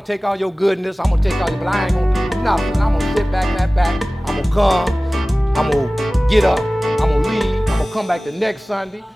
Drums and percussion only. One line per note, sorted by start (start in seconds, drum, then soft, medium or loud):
1.05 kick loud
1.05 closed hi-hat medium
1.31 closed hi-hat medium
1.47 cross-stick loud
1.47 closed hi-hat medium
1.73 closed hi-hat medium
1.89 kick loud
1.89 closed hi-hat medium
2.16 closed hi-hat medium
2.32 cross-stick loud
2.32 closed hi-hat medium
2.58 closed hi-hat medium
2.75 kick loud
2.75 closed hi-hat medium
3.01 closed hi-hat medium
3.16 cross-stick loud
3.16 closed hi-hat medium
3.42 closed hi-hat medium
3.59 kick loud
3.59 closed hi-hat medium
3.85 closed hi-hat medium
4.01 cross-stick loud
4.01 closed hi-hat medium
4.27 closed hi-hat medium
4.44 kick loud
4.44 closed hi-hat medium
4.71 closed hi-hat medium
4.87 cross-stick loud
4.87 closed hi-hat medium
5.12 closed hi-hat medium
5.29 kick loud
5.29 closed hi-hat medium
5.55 closed hi-hat medium
5.72 cross-stick loud
5.72 closed hi-hat medium
5.98 closed hi-hat medium
6.14 kick loud
6.14 closed hi-hat medium
6.41 closed hi-hat medium
6.57 cross-stick loud
6.57 closed hi-hat medium
6.82 closed hi-hat medium
6.98 kick loud
6.98 closed hi-hat medium
7.24 closed hi-hat medium
7.41 cross-stick loud
7.41 closed hi-hat medium
7.67 kick loud
7.67 crash medium